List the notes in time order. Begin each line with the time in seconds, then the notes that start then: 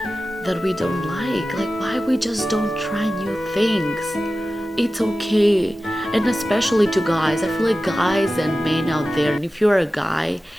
0.04 A3 C#4 F#5
0.45 E5
0.80 C#3 C#5
1.20 B4
1.57 A3 E4 E5
2.38 D3 A3 F#4 D5
2.84 C#5
3.26 E3 B4
4.14 G#3 E4
5.00 G#3 E4
5.84 A2 A4
6.04 E4 C#5
6.24 C#4 B4
6.45 E4
6.65 C#4 C#5
6.85 E4 A4
7.05 C#4 B4
7.26 E4
7.46 E3 A4
7.66 E4 G#4
7.86 C#4 F#4
8.07 E4 A4
8.25 B2 G#4
8.47 E4
8.66 D4
8.86 E4
9.06 D4 F#4
9.25 E4